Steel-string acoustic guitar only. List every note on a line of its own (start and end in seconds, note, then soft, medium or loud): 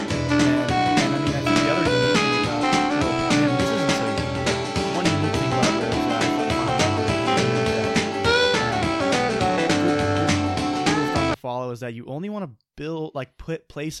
0.01 0.09 G3 soft
0.08 0.27 E3 medium
0.08 0.27 G#3 medium
0.08 0.28 D4 medium
0.08 0.27 E4 loud
0.08 0.25 B4 medium
0.26 0.39 D4 medium
0.26 0.40 E4 medium
0.26 0.39 B4 medium
0.39 0.57 E3 medium
0.39 0.57 G#3 medium
0.39 0.58 D4 medium
0.39 0.57 E4 medium
0.39 0.55 B4 medium
0.56 0.69 D4 soft
0.56 0.69 E4 soft
0.56 0.68 B4 medium
0.69 0.86 G#3 medium
0.69 0.87 D4 medium
0.69 0.86 E4 medium
0.69 0.84 B4 medium
0.86 0.96 D4 soft
0.86 0.97 E4 medium
0.86 0.98 B4 medium
0.96 1.15 E3 medium
0.96 1.15 G#3 medium
0.96 1.15 D4 medium
0.96 1.15 E4 medium
0.96 1.14 B4 medium
1.15 1.26 D4 soft
1.15 1.27 E4 soft
1.15 1.27 B4 soft
1.26 1.44 E3 medium
1.26 1.45 G#3 medium
1.26 1.45 D4 medium
1.26 1.44 E4 medium
1.26 1.43 B4 medium
1.44 1.56 D4 soft
1.44 1.56 E4 medium
1.44 1.56 B4 medium
1.56 1.74 E3 medium
1.56 1.74 G#3 medium
1.56 1.74 D4 medium
1.56 1.74 E4 medium
1.56 1.72 B4 medium
1.73 1.85 D4 soft
1.73 1.86 E4 soft
1.73 1.85 B4 medium
1.85 2.02 G#3 medium
1.85 2.03 D4 medium
1.85 2.02 E4 medium
1.85 2.01 B4 medium
2.02 2.14 D4 soft
2.02 2.14 E4 medium
2.02 2.14 B4 medium
2.14 2.32 E3 medium
2.14 2.32 G#3 medium
2.14 2.32 D4 medium
2.14 2.32 E4 medium
2.14 2.30 B4 medium
2.31 2.44 D4 medium
2.31 2.44 E4 soft
2.31 2.43 B4 medium
2.43 2.61 D3 medium
2.43 2.61 A3 medium
2.43 2.62 C4 medium
2.43 2.61 F#4 medium
2.43 2.59 A4 medium
2.60 2.71 C4 soft
2.60 2.72 F#4 medium
2.60 2.72 A4 medium
2.72 2.89 D3 medium
2.72 2.90 A3 medium
2.72 2.90 C4 medium
2.72 2.90 F#4 medium
2.72 2.88 A4 medium
2.90 3.00 C4 soft
2.90 3.01 F#4 soft
2.90 3.01 A4 medium
3.00 3.18 A3 medium
3.00 3.19 C4 medium
3.00 3.18 F#4 medium
3.00 3.17 A4 medium
3.18 3.30 C4 soft
3.18 3.30 F#4 medium
3.18 3.30 A4 medium
3.30 3.48 D3 medium
3.30 3.48 A3 medium
3.30 3.48 C4 medium
3.30 3.48 F#4 medium
3.30 3.46 A4 medium
3.47 3.60 C4 soft
3.47 3.60 F#4 medium
3.47 3.59 A4 medium
3.59 3.77 A2 medium
3.59 3.77 E3 medium
3.59 3.77 G3 medium
3.59 3.77 C#4 medium
3.59 3.76 G4 medium
3.59 3.75 A4 medium
3.76 3.88 G3 soft
3.76 3.88 C#4 soft
3.76 3.88 G4 medium
3.76 3.88 A4 medium
3.88 4.06 A2 medium
3.88 4.06 E3 medium
3.88 4.06 G3 medium
3.88 4.07 C#4 medium
3.88 4.05 G4 medium
3.88 4.04 A4 medium
4.05 4.15 G3 soft
4.05 4.16 C#4 medium
4.05 4.17 G4 medium
4.05 4.17 A4 medium
4.16 4.34 G3 medium
4.16 4.35 C#4 medium
4.16 4.34 G4 medium
4.16 4.33 A4 medium
4.35 4.46 G3 medium
4.35 4.46 C#4 medium
4.35 4.47 G4 medium
4.35 4.46 A4 medium
4.46 4.64 A2 medium
4.46 4.64 E3 medium
4.46 4.64 G3 medium
4.46 4.64 C#4 medium
4.46 4.63 G4 medium
4.46 4.61 A4 loud
4.63 4.75 G3 soft
4.63 4.75 C#4 soft
4.63 4.75 G4 medium
4.63 4.75 A4 medium
4.75 4.93 A2 medium
4.75 4.93 E3 medium
4.75 4.93 G3 medium
4.75 4.94 C#4 medium
4.75 4.93 G4 loud
4.75 4.91 A4 medium
4.93 5.04 G3 medium
4.93 5.04 C#4 medium
4.93 5.04 G4 medium
4.93 5.05 A4 medium
5.04 5.22 A2 medium
5.04 5.22 E3 medium
5.04 5.22 G3 medium
5.04 5.22 C#4 medium
5.04 5.21 G4 medium
5.04 5.20 A4 medium
5.22 5.32 G3 soft
5.22 5.33 C#4 soft
5.22 5.34 G4 soft
5.22 5.34 A4 medium
5.33 5.51 G3 medium
5.33 5.51 C#4 medium
5.33 5.51 G4 medium
5.33 5.50 A4 medium
5.51 5.62 G3 soft
5.51 5.63 C#4 medium
5.51 5.63 G4 medium
5.51 5.63 A4 medium
5.62 5.80 A2 medium
5.62 5.81 E3 medium
5.62 5.81 G3 medium
5.62 5.81 C#4 medium
5.62 5.81 G4 medium
5.62 5.79 A4 medium
5.81 5.93 G3 soft
5.81 5.93 C#4 medium
5.81 5.93 G4 medium
5.81 5.92 A4 medium
5.92 6.10 D3 medium
5.92 6.10 A3 medium
5.92 6.10 C4 medium
5.92 6.10 F#4 medium
5.92 6.08 A4 medium
6.09 6.20 C4 soft
6.09 6.21 F#4 medium
6.09 6.21 A4 medium
6.20 6.38 D3 medium
6.20 6.39 A3 medium
6.20 6.39 C4 medium
6.20 6.39 F#4 medium
6.20 6.37 A4 medium
6.38 6.48 C4 soft
6.38 6.50 F#4 soft
6.38 6.50 A4 medium
6.49 6.67 A3 medium
6.49 6.67 C4 medium
6.49 6.66 F#4 medium
6.49 6.65 A4 medium
6.66 6.78 C4 medium
6.66 6.78 F#4 medium
6.66 6.78 A4 medium
6.78 6.96 D3 medium
6.78 6.96 A3 medium
6.78 6.97 C4 medium
6.78 6.96 F#4 medium
6.78 6.94 A4 medium
6.96 7.08 C4 medium
6.96 7.08 F#4 soft
6.96 7.08 A4 medium
7.07 7.25 A2 medium
7.07 7.25 E3 medium
7.07 7.26 G3 medium
7.07 7.26 C#4 medium
7.07 7.25 G4 medium
7.07 7.23 A4 medium
7.25 7.36 G3 soft
7.25 7.37 C#4 medium
7.25 7.37 G4 medium
7.25 7.37 A4 medium
7.36 7.54 A2 medium
7.36 7.55 E3 medium
7.36 7.55 G3 medium
7.36 7.54 C#4 medium
7.36 7.54 G4 medium
7.36 7.52 A4 medium
7.53 7.64 G3 soft
7.53 7.65 C#4 soft
7.53 7.66 G4 soft
7.53 7.66 A4 medium
7.65 7.83 G3 medium
7.65 7.84 C#4 medium
7.65 7.82 G4 medium
7.65 7.81 A4 medium
7.82 7.94 G3 medium
7.82 7.95 C#4 medium
7.82 7.95 G4 medium
7.82 7.95 A4 medium
7.94 8.13 A2 medium
7.94 8.13 E3 medium
7.94 8.13 G3 medium
7.94 8.13 C#4 medium
7.94 8.11 G4 medium
7.94 8.11 A4 loud
8.12 8.24 G3 soft
8.12 8.24 C#4 medium
8.12 8.24 G4 medium
8.12 8.24 A4 medium
8.23 8.42 A2 medium
8.23 8.42 E3 medium
8.23 8.42 G3 medium
8.23 8.42 C#4 medium
8.23 8.42 G4 medium
8.23 8.40 A4 medium
8.41 8.53 G3 soft
8.41 8.54 C#4 medium
8.41 8.54 G4 medium
8.41 8.53 A4 medium
8.53 8.71 A2 medium
8.53 8.71 E3 medium
8.53 8.71 G3 medium
8.53 8.71 C#4 medium
8.53 8.71 G4 medium
8.53 8.70 A4 medium
8.71 8.81 G3 soft
8.71 8.83 C#4 soft
8.71 8.83 G4 soft
8.71 8.83 A4 medium
8.83 9.00 G3 medium
8.83 9.01 C#4 medium
8.83 9.00 G4 medium
8.83 8.99 A4 medium
9.00 9.10 G3 medium
9.00 9.11 C#4 soft
9.00 9.11 G4 medium
9.00 9.12 A4 medium
9.10 9.29 A2 medium
9.10 9.29 E3 medium
9.10 9.29 G3 medium
9.10 9.30 C#4 medium
9.10 9.29 G4 medium
9.10 9.28 A4 medium
9.29 9.41 G3 soft
9.29 9.41 C#4 soft
9.29 9.41 G4 medium
9.29 9.41 A4 medium
9.40 9.58 D3 medium
9.40 9.59 A3 medium
9.40 9.59 C4 medium
9.40 9.59 F#4 medium
9.40 9.57 A4 medium
9.59 9.69 C4 soft
9.59 9.70 F#4 medium
9.59 9.70 A4 medium
9.70 9.87 D3 medium
9.70 9.88 A3 medium
9.70 9.88 C4 medium
9.70 9.87 F#4 medium
9.70 9.85 A4 medium
9.86 9.98 C4 soft
9.86 9.99 F#4 soft
9.86 9.98 A4 medium
9.98 10.16 A3 medium
9.98 10.17 C4 medium
9.98 10.16 F#4 medium
9.98 10.14 A4 medium
10.15 10.26 C4 medium
10.15 10.28 F#4 medium
10.15 10.28 A4 medium
10.27 10.45 D3 medium
10.27 10.46 A3 medium
10.27 10.46 C4 medium
10.27 10.45 F#4 medium
10.27 10.43 A4 medium
10.44 10.57 C4 medium
10.44 10.58 F#4 medium
10.44 10.57 A4 medium
10.57 10.75 D3 medium
10.57 10.75 A3 medium
10.57 10.75 C4 medium
10.57 10.74 F#4 loud
10.57 10.72 A4 loud
10.73 10.86 C4 medium
10.73 10.87 F#4 medium
10.73 10.86 A4 medium
10.86 11.04 D3 medium
10.86 11.04 A3 medium
10.86 11.04 C4 medium
10.86 11.04 F#4 medium
10.86 11.02 A4 medium
11.03 11.15 C4 soft
11.03 11.16 F#4 soft
11.03 11.15 A4 medium
11.15 11.33 A3 medium
11.15 11.34 C4 medium
11.15 11.34 F#4 medium
11.15 11.32 A4 medium